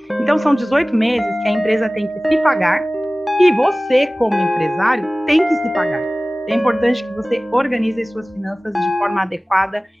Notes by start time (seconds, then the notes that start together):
Already playing: G4
0.10 G#3 C5
0.82 D#4
1.19 F5
1.55 D#5
2.24 D#4 D#5
2.94 G4
3.27 G#5
3.63 G5
4.32 F4 G#4 C5 G#5
5.03 D#4 G#4 C5
5.39 F5
5.75 D#4 G4 C#5 D#5
6.50 G#3 C#5
7.24 D#4 C5
8.75 F4 G#5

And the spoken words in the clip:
Então, são 18 meses que a empresa tem que se pagar e você, como empresário, tem que se pagar. É importante que você organize as suas finanças de forma adequada